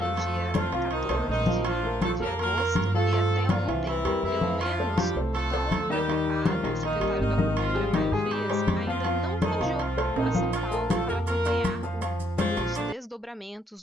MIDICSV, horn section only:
0, 0, Header, 1, 2, 480
1, 0, Start_track
1, 0, Tempo, 370142
1, 228, Time_signature, 4, 2, 24, 8
1, 16761, End_track
2, 0, Start_track
2, 0, Title_t, "Horn section"
2, 0, Program_c, 0, 61
2, 0, Note_on_c, 0, 57, 87
2, 0, Note_on_c, 0, 65, 80
2, 0, Note_on_c, 0, 69, 95
2, 701, Note_off_c, 0, 65, 0
2, 712, Note_off_c, 0, 57, 0
2, 712, Note_off_c, 0, 69, 0
2, 714, Note_on_c, 0, 60, 73
2, 717, Note_on_c, 0, 53, 78
2, 717, Note_on_c, 0, 65, 85
2, 1155, Note_off_c, 0, 60, 0
2, 1157, Note_off_c, 0, 53, 0
2, 1157, Note_off_c, 0, 65, 0
2, 1186, Note_on_c, 0, 51, 83
2, 1186, Note_on_c, 0, 60, 72
2, 1186, Note_on_c, 0, 63, 90
2, 1630, Note_off_c, 0, 60, 0
2, 1631, Note_off_c, 0, 51, 0
2, 1631, Note_off_c, 0, 63, 0
2, 1670, Note_on_c, 0, 51, 87
2, 1670, Note_on_c, 0, 63, 94
2, 1673, Note_on_c, 0, 60, 70
2, 2112, Note_off_c, 0, 51, 0
2, 2112, Note_off_c, 0, 63, 0
2, 2114, Note_off_c, 0, 60, 0
2, 2145, Note_on_c, 0, 53, 90
2, 2145, Note_on_c, 0, 65, 97
2, 2152, Note_on_c, 0, 62, 81
2, 2622, Note_off_c, 0, 53, 0
2, 2622, Note_off_c, 0, 65, 0
2, 2626, Note_off_c, 0, 62, 0
2, 2639, Note_on_c, 0, 57, 80
2, 2639, Note_on_c, 0, 65, 73
2, 2639, Note_on_c, 0, 69, 87
2, 2742, Note_off_c, 0, 57, 0
2, 2742, Note_off_c, 0, 69, 0
2, 2743, Note_off_c, 0, 65, 0
2, 2880, Note_on_c, 0, 58, 88
2, 2880, Note_on_c, 0, 67, 68
2, 2880, Note_on_c, 0, 70, 95
2, 3093, Note_off_c, 0, 58, 0
2, 3093, Note_off_c, 0, 67, 0
2, 3093, Note_off_c, 0, 70, 0
2, 3112, Note_on_c, 0, 58, 92
2, 3112, Note_on_c, 0, 70, 100
2, 3116, Note_on_c, 0, 65, 80
2, 3774, Note_off_c, 0, 58, 0
2, 3774, Note_off_c, 0, 70, 0
2, 3776, Note_off_c, 0, 65, 0
2, 3821, Note_on_c, 0, 57, 92
2, 3821, Note_on_c, 0, 69, 100
2, 3827, Note_on_c, 0, 65, 75
2, 4525, Note_off_c, 0, 65, 0
2, 4537, Note_off_c, 0, 57, 0
2, 4537, Note_off_c, 0, 69, 0
2, 4541, Note_on_c, 0, 53, 74
2, 4541, Note_on_c, 0, 65, 81
2, 4549, Note_on_c, 0, 62, 68
2, 4984, Note_off_c, 0, 53, 0
2, 4984, Note_off_c, 0, 65, 0
2, 4988, Note_off_c, 0, 62, 0
2, 5026, Note_on_c, 0, 52, 82
2, 5026, Note_on_c, 0, 64, 89
2, 5030, Note_on_c, 0, 60, 75
2, 5466, Note_off_c, 0, 52, 0
2, 5466, Note_off_c, 0, 64, 0
2, 5468, Note_off_c, 0, 60, 0
2, 5504, Note_on_c, 0, 52, 86
2, 5504, Note_on_c, 0, 64, 94
2, 5514, Note_on_c, 0, 60, 69
2, 5945, Note_off_c, 0, 52, 0
2, 5945, Note_off_c, 0, 64, 0
2, 5950, Note_off_c, 0, 60, 0
2, 5982, Note_on_c, 0, 53, 85
2, 5982, Note_on_c, 0, 65, 93
2, 5984, Note_on_c, 0, 62, 72
2, 6424, Note_off_c, 0, 53, 0
2, 6424, Note_off_c, 0, 65, 0
2, 6425, Note_off_c, 0, 62, 0
2, 6459, Note_on_c, 0, 55, 82
2, 6459, Note_on_c, 0, 67, 89
2, 6469, Note_on_c, 0, 62, 69
2, 6695, Note_off_c, 0, 55, 0
2, 6695, Note_off_c, 0, 67, 0
2, 6701, Note_off_c, 0, 62, 0
2, 6941, Note_on_c, 0, 57, 86
2, 6941, Note_on_c, 0, 69, 93
2, 6951, Note_on_c, 0, 65, 80
2, 7606, Note_off_c, 0, 57, 0
2, 7606, Note_off_c, 0, 69, 0
2, 7612, Note_off_c, 0, 65, 0
2, 7667, Note_on_c, 0, 55, 80
2, 7667, Note_on_c, 0, 67, 86
2, 7674, Note_on_c, 0, 63, 73
2, 8329, Note_off_c, 0, 55, 0
2, 8329, Note_off_c, 0, 67, 0
2, 8333, Note_off_c, 0, 63, 0
2, 8378, Note_on_c, 0, 53, 78
2, 8378, Note_on_c, 0, 65, 85
2, 8387, Note_on_c, 0, 61, 65
2, 8821, Note_off_c, 0, 53, 0
2, 8821, Note_off_c, 0, 65, 0
2, 8827, Note_off_c, 0, 61, 0
2, 8870, Note_on_c, 0, 51, 85
2, 8870, Note_on_c, 0, 63, 92
2, 8876, Note_on_c, 0, 58, 70
2, 9308, Note_off_c, 0, 51, 0
2, 9308, Note_off_c, 0, 63, 0
2, 9312, Note_off_c, 0, 58, 0
2, 9354, Note_on_c, 0, 51, 82
2, 9354, Note_on_c, 0, 63, 89
2, 9357, Note_on_c, 0, 58, 63
2, 9790, Note_off_c, 0, 51, 0
2, 9790, Note_off_c, 0, 63, 0
2, 9792, Note_off_c, 0, 58, 0
2, 9826, Note_on_c, 0, 53, 88
2, 9826, Note_on_c, 0, 65, 96
2, 9838, Note_on_c, 0, 60, 70
2, 10266, Note_off_c, 0, 53, 0
2, 10266, Note_off_c, 0, 65, 0
2, 10273, Note_off_c, 0, 60, 0
2, 10304, Note_on_c, 0, 55, 78
2, 10304, Note_on_c, 0, 67, 84
2, 10312, Note_on_c, 0, 63, 68
2, 10522, Note_off_c, 0, 55, 0
2, 10522, Note_off_c, 0, 67, 0
2, 10527, Note_off_c, 0, 63, 0
2, 10538, Note_on_c, 0, 56, 78
2, 10538, Note_on_c, 0, 68, 84
2, 10551, Note_on_c, 0, 65, 71
2, 10776, Note_off_c, 0, 56, 0
2, 10776, Note_off_c, 0, 68, 0
2, 10777, Note_on_c, 0, 55, 88
2, 10777, Note_on_c, 0, 67, 96
2, 10783, Note_off_c, 0, 65, 0
2, 10785, Note_on_c, 0, 63, 73
2, 11497, Note_off_c, 0, 55, 0
2, 11497, Note_off_c, 0, 67, 0
2, 11500, Note_off_c, 0, 63, 0
2, 11510, Note_on_c, 0, 53, 74
2, 11510, Note_on_c, 0, 65, 80
2, 11520, Note_on_c, 0, 60, 71
2, 12174, Note_off_c, 0, 53, 0
2, 12174, Note_off_c, 0, 65, 0
2, 12179, Note_off_c, 0, 60, 0
2, 12228, Note_on_c, 0, 51, 75
2, 12228, Note_on_c, 0, 63, 81
2, 12236, Note_on_c, 0, 60, 65
2, 12670, Note_off_c, 0, 51, 0
2, 12670, Note_off_c, 0, 63, 0
2, 12674, Note_off_c, 0, 60, 0
2, 12710, Note_on_c, 0, 53, 79
2, 12710, Note_on_c, 0, 65, 86
2, 12715, Note_on_c, 0, 60, 68
2, 13184, Note_off_c, 0, 53, 0
2, 13184, Note_off_c, 0, 65, 0
2, 13187, Note_off_c, 0, 60, 0
2, 13190, Note_on_c, 0, 51, 75
2, 13190, Note_on_c, 0, 63, 82
2, 13203, Note_on_c, 0, 60, 59
2, 13631, Note_off_c, 0, 51, 0
2, 13631, Note_off_c, 0, 63, 0
2, 13639, Note_off_c, 0, 60, 0
2, 13676, Note_on_c, 0, 53, 78
2, 13676, Note_on_c, 0, 65, 85
2, 13683, Note_on_c, 0, 62, 71
2, 14115, Note_off_c, 0, 53, 0
2, 14115, Note_off_c, 0, 65, 0
2, 14119, Note_off_c, 0, 62, 0
2, 14147, Note_on_c, 0, 57, 76
2, 14147, Note_on_c, 0, 69, 83
2, 14151, Note_on_c, 0, 65, 72
2, 14378, Note_on_c, 0, 58, 70
2, 14378, Note_on_c, 0, 70, 76
2, 14384, Note_off_c, 0, 57, 0
2, 14384, Note_off_c, 0, 69, 0
2, 14386, Note_off_c, 0, 65, 0
2, 14390, Note_on_c, 0, 67, 65
2, 14487, Note_off_c, 0, 58, 0
2, 14487, Note_off_c, 0, 70, 0
2, 14496, Note_off_c, 0, 67, 0
2, 14622, Note_on_c, 0, 58, 79
2, 14622, Note_on_c, 0, 70, 86
2, 14633, Note_on_c, 0, 65, 69
2, 15292, Note_off_c, 0, 58, 0
2, 15292, Note_off_c, 0, 70, 0
2, 15298, Note_off_c, 0, 65, 0
2, 16064, Note_on_c, 0, 53, 89
2, 16064, Note_on_c, 0, 65, 97
2, 16071, Note_on_c, 0, 60, 69
2, 16511, Note_off_c, 0, 53, 0
2, 16511, Note_off_c, 0, 65, 0
2, 16515, Note_off_c, 0, 60, 0
2, 16546, Note_on_c, 0, 50, 81
2, 16546, Note_on_c, 0, 62, 88
2, 16554, Note_on_c, 0, 58, 75
2, 16761, Note_off_c, 0, 50, 0
2, 16761, Note_off_c, 0, 58, 0
2, 16761, Note_off_c, 0, 62, 0
2, 16761, End_track
0, 0, End_of_file